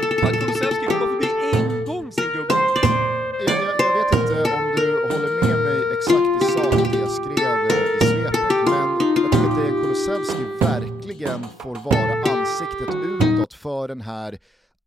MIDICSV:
0, 0, Header, 1, 6, 480
1, 0, Start_track
1, 0, Tempo, 649351
1, 1132, Time_signature, 4, 2, 24, 8
1, 9934, End_track
2, 0, Start_track
2, 0, Title_t, "Clarinet"
2, 0, Program_c, 0, 71
2, 0, Note_on_c, 0, 69, 78
2, 402, Note_off_c, 0, 69, 0
2, 406, Note_on_c, 0, 69, 65
2, 656, Note_on_c, 0, 67, 62
2, 667, Note_off_c, 0, 69, 0
2, 883, Note_on_c, 0, 69, 70
2, 894, Note_off_c, 0, 67, 0
2, 1241, Note_off_c, 0, 69, 0
2, 1245, Note_on_c, 0, 69, 52
2, 1360, Note_off_c, 0, 69, 0
2, 1614, Note_on_c, 0, 70, 80
2, 1844, Note_on_c, 0, 72, 72
2, 1856, Note_off_c, 0, 70, 0
2, 2088, Note_off_c, 0, 72, 0
2, 2101, Note_on_c, 0, 72, 76
2, 2432, Note_off_c, 0, 72, 0
2, 2457, Note_on_c, 0, 72, 71
2, 2567, Note_on_c, 0, 74, 76
2, 2578, Note_off_c, 0, 72, 0
2, 3058, Note_on_c, 0, 70, 78
2, 3069, Note_off_c, 0, 74, 0
2, 3291, Note_on_c, 0, 69, 73
2, 3302, Note_off_c, 0, 70, 0
2, 3540, Note_on_c, 0, 70, 90
2, 3551, Note_off_c, 0, 69, 0
2, 4489, Note_on_c, 0, 65, 72
2, 4500, Note_off_c, 0, 70, 0
2, 4732, Note_on_c, 0, 67, 70
2, 4743, Note_off_c, 0, 65, 0
2, 5211, Note_off_c, 0, 67, 0
2, 5447, Note_on_c, 0, 69, 85
2, 5922, Note_on_c, 0, 70, 87
2, 5933, Note_off_c, 0, 69, 0
2, 6152, Note_on_c, 0, 69, 76
2, 6163, Note_off_c, 0, 70, 0
2, 6279, Note_on_c, 0, 67, 72
2, 6290, Note_off_c, 0, 69, 0
2, 6396, Note_on_c, 0, 65, 69
2, 6407, Note_off_c, 0, 67, 0
2, 6752, Note_off_c, 0, 65, 0
2, 6757, Note_on_c, 0, 65, 67
2, 6895, Note_on_c, 0, 67, 70
2, 6906, Note_off_c, 0, 65, 0
2, 8331, Note_off_c, 0, 67, 0
2, 8813, Note_on_c, 0, 69, 67
2, 9044, Note_on_c, 0, 67, 71
2, 9055, Note_off_c, 0, 69, 0
2, 9527, Note_on_c, 0, 66, 62
2, 9538, Note_off_c, 0, 67, 0
2, 9767, Note_on_c, 0, 63, 61
2, 9779, Note_off_c, 0, 66, 0
2, 9934, Note_off_c, 0, 63, 0
2, 9934, End_track
3, 0, Start_track
3, 0, Title_t, "Qanun"
3, 0, Program_c, 1, 107
3, 0, Note_on_c, 1, 67, 72
3, 18, Note_on_c, 1, 69, 55
3, 77, Note_off_c, 1, 69, 0
3, 80, Note_on_c, 1, 69, 47
3, 130, Note_off_c, 1, 69, 0
3, 133, Note_on_c, 1, 69, 50
3, 188, Note_off_c, 1, 69, 0
3, 191, Note_on_c, 1, 69, 44
3, 244, Note_off_c, 1, 69, 0
3, 247, Note_on_c, 1, 69, 54
3, 297, Note_off_c, 1, 69, 0
3, 300, Note_on_c, 1, 69, 47
3, 352, Note_off_c, 1, 69, 0
3, 355, Note_on_c, 1, 69, 52
3, 378, Note_off_c, 1, 67, 0
3, 404, Note_off_c, 1, 69, 0
3, 407, Note_on_c, 1, 69, 44
3, 461, Note_off_c, 1, 69, 0
3, 464, Note_on_c, 1, 69, 61
3, 522, Note_off_c, 1, 69, 0
3, 525, Note_on_c, 1, 69, 52
3, 666, Note_on_c, 1, 67, 72
3, 906, Note_off_c, 1, 69, 0
3, 909, Note_on_c, 1, 69, 72
3, 1594, Note_off_c, 1, 67, 0
3, 1609, Note_on_c, 1, 70, 76
3, 1653, Note_off_c, 1, 69, 0
3, 1846, Note_on_c, 1, 72, 85
3, 2038, Note_on_c, 1, 74, 64
3, 2088, Note_off_c, 1, 72, 0
3, 2091, Note_on_c, 1, 72, 83
3, 2447, Note_off_c, 1, 70, 0
3, 2567, Note_off_c, 1, 74, 0
3, 2570, Note_on_c, 1, 74, 85
3, 2800, Note_off_c, 1, 72, 0
3, 2803, Note_on_c, 1, 72, 94
3, 3048, Note_on_c, 1, 70, 77
3, 3289, Note_on_c, 1, 69, 77
3, 3298, Note_off_c, 1, 74, 0
3, 3333, Note_off_c, 1, 70, 0
3, 3526, Note_on_c, 1, 70, 78
3, 3570, Note_off_c, 1, 69, 0
3, 3584, Note_off_c, 1, 72, 0
3, 4506, Note_on_c, 1, 65, 79
3, 4518, Note_off_c, 1, 70, 0
3, 4740, Note_on_c, 1, 67, 70
3, 4790, Note_off_c, 1, 67, 0
3, 4793, Note_on_c, 1, 67, 57
3, 4856, Note_off_c, 1, 67, 0
3, 4859, Note_on_c, 1, 67, 58
3, 4901, Note_off_c, 1, 67, 0
3, 4904, Note_on_c, 1, 67, 49
3, 4964, Note_off_c, 1, 67, 0
3, 4967, Note_on_c, 1, 67, 60
3, 5011, Note_off_c, 1, 67, 0
3, 5014, Note_on_c, 1, 67, 49
3, 5059, Note_off_c, 1, 67, 0
3, 5062, Note_on_c, 1, 67, 55
3, 5120, Note_off_c, 1, 67, 0
3, 5123, Note_on_c, 1, 67, 55
3, 5448, Note_on_c, 1, 69, 90
3, 5502, Note_off_c, 1, 65, 0
3, 5689, Note_on_c, 1, 70, 86
3, 5734, Note_off_c, 1, 69, 0
3, 5918, Note_off_c, 1, 70, 0
3, 5921, Note_on_c, 1, 70, 97
3, 6051, Note_off_c, 1, 67, 0
3, 6165, Note_on_c, 1, 69, 91
3, 6209, Note_off_c, 1, 70, 0
3, 6284, Note_on_c, 1, 67, 80
3, 6405, Note_on_c, 1, 65, 79
3, 6653, Note_on_c, 1, 63, 76
3, 6769, Note_off_c, 1, 65, 0
3, 6772, Note_on_c, 1, 65, 77
3, 6889, Note_off_c, 1, 67, 0
3, 6892, Note_on_c, 1, 67, 81
3, 7029, Note_off_c, 1, 69, 0
3, 7722, Note_off_c, 1, 63, 0
3, 7768, Note_off_c, 1, 65, 0
3, 8300, Note_off_c, 1, 67, 0
3, 8815, Note_on_c, 1, 69, 78
3, 9059, Note_on_c, 1, 67, 73
3, 9680, Note_off_c, 1, 69, 0
3, 9765, Note_on_c, 1, 63, 70
3, 9934, Note_off_c, 1, 63, 0
3, 9934, Note_off_c, 1, 67, 0
3, 9934, End_track
4, 0, Start_track
4, 0, Title_t, "Darbuka"
4, 44, Note_on_c, 9, 62, 25
4, 118, Note_off_c, 9, 62, 0
4, 164, Note_on_c, 9, 64, 67
4, 238, Note_off_c, 9, 64, 0
4, 406, Note_on_c, 9, 62, 27
4, 480, Note_off_c, 9, 62, 0
4, 523, Note_on_c, 9, 62, 25
4, 597, Note_off_c, 9, 62, 0
4, 639, Note_on_c, 9, 63, 65
4, 713, Note_off_c, 9, 63, 0
4, 768, Note_on_c, 9, 62, 26
4, 842, Note_off_c, 9, 62, 0
4, 887, Note_on_c, 9, 62, 24
4, 961, Note_off_c, 9, 62, 0
4, 1007, Note_on_c, 9, 62, 26
4, 1081, Note_off_c, 9, 62, 0
4, 1128, Note_on_c, 9, 64, 82
4, 1202, Note_off_c, 9, 64, 0
4, 1373, Note_on_c, 9, 62, 26
4, 1447, Note_off_c, 9, 62, 0
4, 1493, Note_on_c, 9, 62, 26
4, 1567, Note_off_c, 9, 62, 0
4, 1857, Note_on_c, 9, 63, 54
4, 1931, Note_off_c, 9, 63, 0
4, 1981, Note_on_c, 9, 62, 24
4, 2055, Note_off_c, 9, 62, 0
4, 2095, Note_on_c, 9, 64, 80
4, 2168, Note_off_c, 9, 64, 0
4, 2463, Note_on_c, 9, 62, 25
4, 2537, Note_off_c, 9, 62, 0
4, 2583, Note_on_c, 9, 63, 69
4, 2657, Note_off_c, 9, 63, 0
4, 2694, Note_on_c, 9, 62, 25
4, 2768, Note_off_c, 9, 62, 0
4, 3051, Note_on_c, 9, 64, 87
4, 3125, Note_off_c, 9, 64, 0
4, 3179, Note_on_c, 9, 62, 23
4, 3252, Note_off_c, 9, 62, 0
4, 3299, Note_on_c, 9, 62, 23
4, 3373, Note_off_c, 9, 62, 0
4, 3412, Note_on_c, 9, 62, 26
4, 3486, Note_off_c, 9, 62, 0
4, 3892, Note_on_c, 9, 62, 23
4, 3966, Note_off_c, 9, 62, 0
4, 4012, Note_on_c, 9, 64, 78
4, 4086, Note_off_c, 9, 64, 0
4, 4374, Note_on_c, 9, 62, 25
4, 4448, Note_off_c, 9, 62, 0
4, 4488, Note_on_c, 9, 63, 64
4, 4562, Note_off_c, 9, 63, 0
4, 4606, Note_on_c, 9, 62, 22
4, 4680, Note_off_c, 9, 62, 0
4, 4966, Note_on_c, 9, 64, 85
4, 5040, Note_off_c, 9, 64, 0
4, 5212, Note_on_c, 9, 62, 22
4, 5286, Note_off_c, 9, 62, 0
4, 5333, Note_on_c, 9, 62, 24
4, 5407, Note_off_c, 9, 62, 0
4, 5693, Note_on_c, 9, 63, 53
4, 5767, Note_off_c, 9, 63, 0
4, 5813, Note_on_c, 9, 62, 25
4, 5887, Note_off_c, 9, 62, 0
4, 5936, Note_on_c, 9, 64, 81
4, 6010, Note_off_c, 9, 64, 0
4, 6298, Note_on_c, 9, 62, 24
4, 6372, Note_off_c, 9, 62, 0
4, 6411, Note_on_c, 9, 63, 56
4, 6485, Note_off_c, 9, 63, 0
4, 6536, Note_on_c, 9, 62, 23
4, 6610, Note_off_c, 9, 62, 0
4, 6897, Note_on_c, 9, 64, 89
4, 6971, Note_off_c, 9, 64, 0
4, 7021, Note_on_c, 9, 62, 23
4, 7095, Note_off_c, 9, 62, 0
4, 7143, Note_on_c, 9, 62, 26
4, 7217, Note_off_c, 9, 62, 0
4, 7259, Note_on_c, 9, 62, 26
4, 7333, Note_off_c, 9, 62, 0
4, 7383, Note_on_c, 9, 62, 25
4, 7457, Note_off_c, 9, 62, 0
4, 7503, Note_on_c, 9, 62, 26
4, 7577, Note_off_c, 9, 62, 0
4, 7617, Note_on_c, 9, 63, 62
4, 7691, Note_off_c, 9, 63, 0
4, 7733, Note_on_c, 9, 62, 23
4, 7806, Note_off_c, 9, 62, 0
4, 7849, Note_on_c, 9, 64, 76
4, 7923, Note_off_c, 9, 64, 0
4, 8213, Note_on_c, 9, 62, 25
4, 8287, Note_off_c, 9, 62, 0
4, 8332, Note_on_c, 9, 63, 57
4, 8406, Note_off_c, 9, 63, 0
4, 8449, Note_on_c, 9, 62, 62
4, 8523, Note_off_c, 9, 62, 0
4, 8574, Note_on_c, 9, 63, 62
4, 8648, Note_off_c, 9, 63, 0
4, 8686, Note_on_c, 9, 62, 80
4, 8760, Note_off_c, 9, 62, 0
4, 8800, Note_on_c, 9, 64, 83
4, 8874, Note_off_c, 9, 64, 0
4, 9523, Note_on_c, 9, 63, 59
4, 9597, Note_off_c, 9, 63, 0
4, 9757, Note_on_c, 9, 64, 77
4, 9831, Note_off_c, 9, 64, 0
4, 9934, End_track
5, 0, Start_track
5, 0, Title_t, "Frame drum"
5, 167, Note_on_c, 9, 64, 72
5, 241, Note_off_c, 9, 64, 0
5, 652, Note_on_c, 9, 64, 62
5, 726, Note_off_c, 9, 64, 0
5, 1132, Note_on_c, 9, 64, 71
5, 1206, Note_off_c, 9, 64, 0
5, 1847, Note_on_c, 9, 64, 68
5, 1921, Note_off_c, 9, 64, 0
5, 2091, Note_on_c, 9, 64, 78
5, 2165, Note_off_c, 9, 64, 0
5, 2568, Note_on_c, 9, 64, 75
5, 2642, Note_off_c, 9, 64, 0
5, 3050, Note_on_c, 9, 64, 84
5, 3124, Note_off_c, 9, 64, 0
5, 3771, Note_on_c, 9, 64, 64
5, 3845, Note_off_c, 9, 64, 0
5, 4007, Note_on_c, 9, 64, 79
5, 4081, Note_off_c, 9, 64, 0
5, 4487, Note_on_c, 9, 64, 67
5, 4560, Note_off_c, 9, 64, 0
5, 4967, Note_on_c, 9, 64, 83
5, 5041, Note_off_c, 9, 64, 0
5, 5689, Note_on_c, 9, 64, 64
5, 5763, Note_off_c, 9, 64, 0
5, 5920, Note_on_c, 9, 64, 83
5, 5994, Note_off_c, 9, 64, 0
5, 6410, Note_on_c, 9, 64, 58
5, 6484, Note_off_c, 9, 64, 0
5, 6889, Note_on_c, 9, 64, 91
5, 6963, Note_off_c, 9, 64, 0
5, 7604, Note_on_c, 9, 64, 63
5, 7678, Note_off_c, 9, 64, 0
5, 7844, Note_on_c, 9, 64, 95
5, 7918, Note_off_c, 9, 64, 0
5, 8320, Note_on_c, 9, 64, 58
5, 8394, Note_off_c, 9, 64, 0
5, 8802, Note_on_c, 9, 64, 93
5, 8876, Note_off_c, 9, 64, 0
5, 9521, Note_on_c, 9, 64, 59
5, 9595, Note_off_c, 9, 64, 0
5, 9761, Note_on_c, 9, 64, 81
5, 9835, Note_off_c, 9, 64, 0
5, 9934, End_track
6, 0, Start_track
6, 0, Title_t, "Riq"
6, 1132, Note_on_c, 9, 54, 54
6, 1206, Note_off_c, 9, 54, 0
6, 1256, Note_on_c, 9, 54, 18
6, 1329, Note_off_c, 9, 54, 0
6, 1376, Note_on_c, 9, 54, 18
6, 1450, Note_off_c, 9, 54, 0
6, 1858, Note_on_c, 9, 54, 46
6, 1932, Note_off_c, 9, 54, 0
6, 1982, Note_on_c, 9, 54, 20
6, 2056, Note_off_c, 9, 54, 0
6, 2104, Note_on_c, 9, 54, 62
6, 2178, Note_off_c, 9, 54, 0
6, 2584, Note_on_c, 9, 54, 47
6, 2658, Note_off_c, 9, 54, 0
6, 3056, Note_on_c, 9, 54, 61
6, 3130, Note_off_c, 9, 54, 0
6, 3176, Note_on_c, 9, 54, 17
6, 3250, Note_off_c, 9, 54, 0
6, 3298, Note_on_c, 9, 54, 18
6, 3372, Note_off_c, 9, 54, 0
6, 3776, Note_on_c, 9, 54, 44
6, 3850, Note_off_c, 9, 54, 0
6, 3894, Note_on_c, 9, 54, 19
6, 3968, Note_off_c, 9, 54, 0
6, 4014, Note_on_c, 9, 54, 60
6, 4088, Note_off_c, 9, 54, 0
6, 4497, Note_on_c, 9, 54, 42
6, 4570, Note_off_c, 9, 54, 0
6, 4972, Note_on_c, 9, 54, 53
6, 5046, Note_off_c, 9, 54, 0
6, 5098, Note_on_c, 9, 54, 18
6, 5172, Note_off_c, 9, 54, 0
6, 5217, Note_on_c, 9, 54, 17
6, 5291, Note_off_c, 9, 54, 0
6, 5691, Note_on_c, 9, 54, 47
6, 5765, Note_off_c, 9, 54, 0
6, 5811, Note_on_c, 9, 54, 19
6, 5885, Note_off_c, 9, 54, 0
6, 5937, Note_on_c, 9, 54, 55
6, 6011, Note_off_c, 9, 54, 0
6, 6421, Note_on_c, 9, 54, 42
6, 6495, Note_off_c, 9, 54, 0
6, 6904, Note_on_c, 9, 54, 57
6, 6978, Note_off_c, 9, 54, 0
6, 7029, Note_on_c, 9, 54, 16
6, 7102, Note_off_c, 9, 54, 0
6, 7269, Note_on_c, 9, 54, 17
6, 7343, Note_off_c, 9, 54, 0
6, 7384, Note_on_c, 9, 54, 18
6, 7458, Note_off_c, 9, 54, 0
6, 7502, Note_on_c, 9, 54, 18
6, 7576, Note_off_c, 9, 54, 0
6, 7612, Note_on_c, 9, 54, 45
6, 7686, Note_off_c, 9, 54, 0
6, 7852, Note_on_c, 9, 54, 51
6, 7926, Note_off_c, 9, 54, 0
6, 8212, Note_on_c, 9, 54, 17
6, 8286, Note_off_c, 9, 54, 0
6, 8327, Note_on_c, 9, 54, 42
6, 8401, Note_off_c, 9, 54, 0
6, 8451, Note_on_c, 9, 54, 20
6, 8525, Note_off_c, 9, 54, 0
6, 8688, Note_on_c, 9, 54, 18
6, 8761, Note_off_c, 9, 54, 0
6, 9934, End_track
0, 0, End_of_file